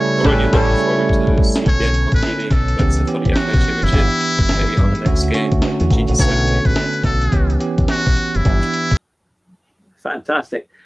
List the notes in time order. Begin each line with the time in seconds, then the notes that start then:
Already playing: C#3 G3 A3 C#4 E4 G4 A4
0.00 C#5
0.24 A1 G3 A3 C#4 E4 G4 A4 B4, kick, snare
0.52 A1 G3 A3 C#4 E4 G4 A4 C#5, kick, snare, crash
1.09 kick
1.27 kick
1.38 kick
1.56 snare
1.65 B1 D3 B3 C#4 A4 C#5, kick, closed hi-hat
1.84 closed hi-hat
1.94 closed hi-hat
2.12 A1 B4, kick, closed hi-hat
2.23 snare, closed hi-hat
2.40 closed hi-hat
2.47 B1 B4, kick, snare, closed hi-hat
2.52 A4
2.68 closed hi-hat
2.79 C#2 E3 B3 C#4 G4, kick, closed hi-hat
2.97 closed hi-hat
3.07 E3 B3 C#4 G4, closed hi-hat
3.25 C#2, kick, closed hi-hat
3.32 G4, snare, closed hi-hat
3.37 F#4
3.54 B1, kick, closed hi-hat
3.64 closed hi-hat
3.82 F#1 E4, closed hi-hat
3.92 G1 E3 B3 D4 G4, kick, closed hi-hat
4.10 closed hi-hat
4.21 closed hi-hat
4.39 G1, kick, closed hi-hat
4.49 G1, snare, closed hi-hat
4.66 closed hi-hat
4.77 G2, kick, closed hi-hat
4.95 closed hi-hat
5.05 D2 D3 A3 C#4 F#4, kick, closed hi-hat
5.23 closed hi-hat
5.34 D3 A3 C#4 F#4, closed hi-hat
5.52 D2, kick, closed hi-hat
5.62 snare, closed hi-hat
5.80 E2 A3 F#4, closed hi-hat
5.90 A1 C#4 A4, kick, closed hi-hat
6.08 A#1 A3 F#4, closed hi-hat
6.18 B1 D3 B3 C#4 A4 C#5, kick, closed hi-hat
6.37 closed hi-hat
6.47 closed hi-hat
6.65 A1 B4, kick, closed hi-hat
6.76 snare, closed hi-hat
6.93 closed hi-hat
7.03 B1 A4, kick, snare, closed hi-hat
7.22 closed hi-hat
7.31 C#2 E3 B3 C#4 G4, kick, closed hi-hat
7.50 closed hi-hat
7.60 E3 B3 C#4 G4, closed hi-hat
7.78 C#2, kick, closed hi-hat
7.88 F#4, snare, closed hi-hat
8.06 B1, kick, closed hi-hat
8.17 closed hi-hat
8.35 F#1 E4, closed hi-hat
8.45 G1 E3 B3 D4 G4, kick, closed hi-hat
8.63 closed hi-hat
8.74 closed hi-hat
8.91 G1, kick, closed hi-hat